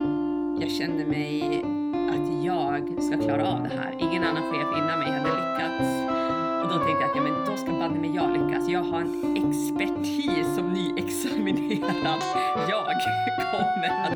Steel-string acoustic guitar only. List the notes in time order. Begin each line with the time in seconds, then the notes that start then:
Already playing: D4 F4
0.04 D3
0.57 G2
0.89 D4
1.10 D3
1.41 F4
1.63 G2 D4
1.93 F4
2.14 D3
2.67 G2
2.97 D4
3.19 A2
3.49 B2
3.69 C3 C4
4.02 E4
4.22 E3
4.74 G2
5.06 C4
5.26 E3
5.58 E4
5.79 C3 C4
6.10 E4
6.29 E3
6.82 G2
7.14 C4
7.36 E3
7.67 E4
7.89 G2 D4
8.21 F4
8.40 D3
8.90 G2
9.23 D4
9.44 D3
9.76 F4
9.95 G2 D4
10.28 F4
10.46 D3
10.99 G2
11.31 D4
11.50 D3
11.82 F4
12.02 D3 E4
12.21 F#4
12.35 F#4
12.55 A3
13.06 A2
13.38 F#4
13.58 A3
13.90 F#4
14.10 C3